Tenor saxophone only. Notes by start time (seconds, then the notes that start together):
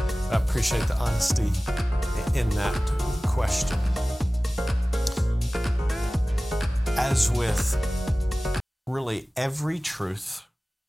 1.06 C#4
1.19 C#4
1.68 F4
2.64 A4
3.48 D#4
3.96 D#4
4.09 D#4
4.93 C#4
5.06 C#4
5.54 F4
5.90 F4
6.87 F4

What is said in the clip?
I appreciate the honesty in that question. As with really every truth